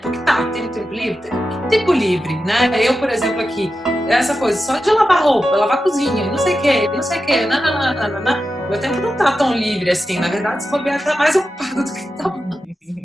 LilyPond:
<<
  \new Staff \with { instrumentName = "Flute section" } { \time 4/4 \key e \major \tempo 4 = 95 << { r1 | gis''1~ | gis''1 | fis''1 |
b''1 | } \\ { r1 | <e' b'>1 | <fis' cis''>1 | <b' dis''>1 |
gis'1 | } >> }
  \new Staff \with { instrumentName = "Grand piano" } { \time 4/4 \key e \major << { r4. e''8 fis''8 gis''8 a''8 b''8 | <b b'>4 <e' e''>4 <e' e''>2 | <dis' dis''>8 <cis' cis''>4 <b b'>8 <cis' cis''>8 <cis' cis''>4 <e' e''>8 | <dis' dis''>4 <b b'>4 <b b'>2 |
<dis' dis''>2 r2 | } \\ { <b e' gis' b'>8 <b e' gis' b'>4. <b dis' fis' a'>8 <b dis' fis' b'>4~ <b dis' fis' b'>16 r16 | r1 | r1 | r1 |
r1 | } >> }
  \new Staff \with { instrumentName = "Grand piano" } { \clef bass \time 4/4 \key e \major <e, b,>2 <b,, fis,>2 | <e, b, gis>2 <e, b, gis>8 r4. | r4. <fis, cis gis>4. r4 | <fis, dis fis>4. <fis, dis fis>8 r2 |
<gis, fis b>8 r2 <gis, fis b>8 r4 | }
>>